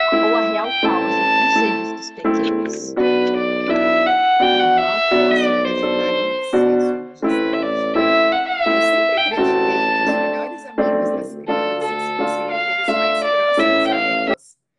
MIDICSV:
0, 0, Header, 1, 4, 480
1, 0, Start_track
1, 0, Tempo, 711744
1, 567, Time_signature, 3, 2, 24, 8
1, 4884, Tempo, 704225
1, 9721, End_track
2, 0, Start_track
2, 0, Title_t, "Violin"
2, 0, Program_c, 0, 40
2, 0, Note_on_c, 0, 76, 89
2, 424, Note_off_c, 0, 76, 0
2, 449, Note_on_c, 0, 79, 94
2, 569, Note_on_c, 0, 81, 117
2, 579, Note_off_c, 0, 79, 0
2, 1531, Note_off_c, 0, 81, 0
2, 2034, Note_on_c, 0, 71, 87
2, 2246, Note_off_c, 0, 71, 0
2, 2269, Note_on_c, 0, 74, 90
2, 2495, Note_on_c, 0, 76, 112
2, 2505, Note_off_c, 0, 74, 0
2, 2741, Note_on_c, 0, 78, 98
2, 2751, Note_off_c, 0, 76, 0
2, 2983, Note_on_c, 0, 79, 111
2, 2993, Note_off_c, 0, 78, 0
2, 3097, Note_on_c, 0, 78, 91
2, 3107, Note_off_c, 0, 79, 0
2, 3217, Note_on_c, 0, 76, 111
2, 3228, Note_off_c, 0, 78, 0
2, 3582, Note_on_c, 0, 74, 96
2, 3592, Note_off_c, 0, 76, 0
2, 3807, Note_on_c, 0, 72, 87
2, 3817, Note_off_c, 0, 74, 0
2, 4643, Note_off_c, 0, 72, 0
2, 4909, Note_on_c, 0, 71, 81
2, 5083, Note_on_c, 0, 76, 61
2, 5093, Note_off_c, 0, 71, 0
2, 5145, Note_on_c, 0, 74, 79
2, 5155, Note_off_c, 0, 76, 0
2, 5372, Note_off_c, 0, 74, 0
2, 5376, Note_on_c, 0, 76, 103
2, 5616, Note_on_c, 0, 78, 89
2, 5627, Note_off_c, 0, 76, 0
2, 5724, Note_off_c, 0, 78, 0
2, 5728, Note_on_c, 0, 76, 105
2, 6198, Note_on_c, 0, 79, 97
2, 6208, Note_off_c, 0, 76, 0
2, 6304, Note_off_c, 0, 79, 0
2, 6308, Note_on_c, 0, 81, 113
2, 7250, Note_off_c, 0, 81, 0
2, 7770, Note_on_c, 0, 69, 98
2, 7991, Note_off_c, 0, 69, 0
2, 7996, Note_on_c, 0, 69, 89
2, 8453, Note_off_c, 0, 69, 0
2, 8476, Note_on_c, 0, 77, 98
2, 8728, Note_on_c, 0, 76, 104
2, 8738, Note_off_c, 0, 77, 0
2, 8965, Note_off_c, 0, 76, 0
2, 8973, Note_on_c, 0, 74, 93
2, 9213, Note_on_c, 0, 76, 102
2, 9224, Note_off_c, 0, 74, 0
2, 9396, Note_off_c, 0, 76, 0
2, 9400, Note_on_c, 0, 79, 65
2, 9437, Note_on_c, 0, 77, 97
2, 9447, Note_off_c, 0, 79, 0
2, 9679, Note_off_c, 0, 77, 0
2, 9689, Note_on_c, 0, 76, 109
2, 9721, Note_off_c, 0, 76, 0
2, 9721, End_track
3, 0, Start_track
3, 0, Title_t, "Upright piano"
3, 0, Program_c, 1, 0
3, 81, Note_on_c, 1, 57, 67
3, 82, Note_on_c, 1, 60, 61
3, 90, Note_on_c, 1, 64, 86
3, 324, Note_off_c, 1, 57, 0
3, 324, Note_off_c, 1, 60, 0
3, 328, Note_off_c, 1, 64, 0
3, 558, Note_on_c, 1, 57, 80
3, 562, Note_on_c, 1, 60, 70
3, 567, Note_on_c, 1, 64, 84
3, 803, Note_off_c, 1, 57, 0
3, 805, Note_off_c, 1, 60, 0
3, 808, Note_off_c, 1, 64, 0
3, 1046, Note_on_c, 1, 60, 55
3, 1047, Note_on_c, 1, 57, 70
3, 1049, Note_on_c, 1, 64, 69
3, 1288, Note_off_c, 1, 60, 0
3, 1289, Note_off_c, 1, 57, 0
3, 1289, Note_off_c, 1, 64, 0
3, 1514, Note_on_c, 1, 57, 88
3, 1515, Note_on_c, 1, 60, 80
3, 1519, Note_on_c, 1, 64, 86
3, 1762, Note_off_c, 1, 57, 0
3, 1763, Note_off_c, 1, 60, 0
3, 1765, Note_off_c, 1, 64, 0
3, 1999, Note_on_c, 1, 59, 66
3, 2003, Note_on_c, 1, 62, 65
3, 2004, Note_on_c, 1, 66, 85
3, 2245, Note_off_c, 1, 59, 0
3, 2247, Note_off_c, 1, 62, 0
3, 2247, Note_off_c, 1, 66, 0
3, 2481, Note_on_c, 1, 59, 72
3, 2490, Note_on_c, 1, 64, 77
3, 2491, Note_on_c, 1, 62, 61
3, 2725, Note_off_c, 1, 59, 0
3, 2730, Note_off_c, 1, 62, 0
3, 2730, Note_off_c, 1, 64, 0
3, 2964, Note_on_c, 1, 59, 70
3, 2968, Note_on_c, 1, 62, 65
3, 2973, Note_on_c, 1, 66, 84
3, 3206, Note_off_c, 1, 59, 0
3, 3209, Note_off_c, 1, 62, 0
3, 3211, Note_off_c, 1, 66, 0
3, 3447, Note_on_c, 1, 66, 94
3, 3448, Note_on_c, 1, 62, 69
3, 3450, Note_on_c, 1, 59, 77
3, 3687, Note_off_c, 1, 62, 0
3, 3687, Note_off_c, 1, 66, 0
3, 3689, Note_off_c, 1, 59, 0
3, 3926, Note_on_c, 1, 47, 62
3, 3928, Note_on_c, 1, 62, 61
3, 3928, Note_on_c, 1, 69, 77
3, 4165, Note_off_c, 1, 47, 0
3, 4166, Note_off_c, 1, 62, 0
3, 4166, Note_off_c, 1, 69, 0
3, 4402, Note_on_c, 1, 47, 98
3, 4406, Note_on_c, 1, 62, 77
3, 4406, Note_on_c, 1, 66, 94
3, 4642, Note_off_c, 1, 47, 0
3, 4644, Note_off_c, 1, 62, 0
3, 4644, Note_off_c, 1, 66, 0
3, 4872, Note_on_c, 1, 57, 76
3, 4877, Note_on_c, 1, 60, 66
3, 4884, Note_on_c, 1, 64, 82
3, 5118, Note_off_c, 1, 57, 0
3, 5120, Note_off_c, 1, 60, 0
3, 5124, Note_off_c, 1, 64, 0
3, 5368, Note_on_c, 1, 57, 64
3, 5370, Note_on_c, 1, 60, 69
3, 5371, Note_on_c, 1, 64, 79
3, 5607, Note_off_c, 1, 57, 0
3, 5608, Note_off_c, 1, 60, 0
3, 5608, Note_off_c, 1, 64, 0
3, 5850, Note_on_c, 1, 57, 68
3, 5854, Note_on_c, 1, 60, 58
3, 5857, Note_on_c, 1, 64, 70
3, 6088, Note_off_c, 1, 57, 0
3, 6090, Note_off_c, 1, 60, 0
3, 6092, Note_off_c, 1, 64, 0
3, 6336, Note_on_c, 1, 57, 80
3, 6339, Note_on_c, 1, 60, 73
3, 6341, Note_on_c, 1, 66, 84
3, 6571, Note_off_c, 1, 57, 0
3, 6572, Note_off_c, 1, 60, 0
3, 6573, Note_off_c, 1, 66, 0
3, 6808, Note_on_c, 1, 57, 69
3, 6816, Note_on_c, 1, 60, 64
3, 6818, Note_on_c, 1, 62, 76
3, 7047, Note_off_c, 1, 57, 0
3, 7051, Note_off_c, 1, 60, 0
3, 7052, Note_off_c, 1, 62, 0
3, 7294, Note_on_c, 1, 57, 83
3, 7296, Note_on_c, 1, 60, 85
3, 7302, Note_on_c, 1, 62, 83
3, 7530, Note_off_c, 1, 57, 0
3, 7531, Note_off_c, 1, 60, 0
3, 7534, Note_off_c, 1, 62, 0
3, 7773, Note_on_c, 1, 57, 68
3, 7777, Note_on_c, 1, 62, 67
3, 7778, Note_on_c, 1, 65, 74
3, 8009, Note_off_c, 1, 57, 0
3, 8011, Note_off_c, 1, 62, 0
3, 8012, Note_off_c, 1, 65, 0
3, 8254, Note_on_c, 1, 57, 61
3, 8260, Note_on_c, 1, 62, 60
3, 8264, Note_on_c, 1, 65, 81
3, 8489, Note_off_c, 1, 57, 0
3, 8492, Note_off_c, 1, 62, 0
3, 8494, Note_off_c, 1, 65, 0
3, 8725, Note_on_c, 1, 57, 67
3, 8729, Note_on_c, 1, 65, 71
3, 8731, Note_on_c, 1, 62, 59
3, 8964, Note_off_c, 1, 57, 0
3, 8966, Note_off_c, 1, 65, 0
3, 8967, Note_off_c, 1, 62, 0
3, 9199, Note_on_c, 1, 57, 77
3, 9204, Note_on_c, 1, 61, 68
3, 9207, Note_on_c, 1, 64, 82
3, 9440, Note_off_c, 1, 57, 0
3, 9443, Note_off_c, 1, 61, 0
3, 9444, Note_off_c, 1, 64, 0
3, 9680, Note_on_c, 1, 57, 65
3, 9688, Note_on_c, 1, 61, 67
3, 9694, Note_on_c, 1, 67, 79
3, 9721, Note_off_c, 1, 57, 0
3, 9721, Note_off_c, 1, 61, 0
3, 9721, Note_off_c, 1, 67, 0
3, 9721, End_track
4, 0, Start_track
4, 0, Title_t, "Tuba"
4, 0, Program_c, 2, 58
4, 567, Note_on_c, 2, 33, 92
4, 1144, Note_off_c, 2, 33, 0
4, 1530, Note_on_c, 2, 42, 62
4, 1638, Note_off_c, 2, 42, 0
4, 1646, Note_on_c, 2, 40, 78
4, 1756, Note_off_c, 2, 40, 0
4, 1773, Note_on_c, 2, 38, 84
4, 1880, Note_off_c, 2, 38, 0
4, 1893, Note_on_c, 2, 36, 71
4, 2000, Note_off_c, 2, 36, 0
4, 2007, Note_on_c, 2, 35, 93
4, 2871, Note_off_c, 2, 35, 0
4, 3447, Note_on_c, 2, 35, 99
4, 4308, Note_off_c, 2, 35, 0
4, 4884, Note_on_c, 2, 33, 94
4, 5749, Note_off_c, 2, 33, 0
4, 6322, Note_on_c, 2, 33, 98
4, 6900, Note_off_c, 2, 33, 0
4, 7284, Note_on_c, 2, 33, 69
4, 7393, Note_off_c, 2, 33, 0
4, 7397, Note_on_c, 2, 35, 80
4, 7509, Note_off_c, 2, 35, 0
4, 7525, Note_on_c, 2, 36, 84
4, 7633, Note_off_c, 2, 36, 0
4, 7650, Note_on_c, 2, 38, 63
4, 7756, Note_off_c, 2, 38, 0
4, 7764, Note_on_c, 2, 38, 82
4, 8626, Note_off_c, 2, 38, 0
4, 9206, Note_on_c, 2, 33, 90
4, 9721, Note_off_c, 2, 33, 0
4, 9721, End_track
0, 0, End_of_file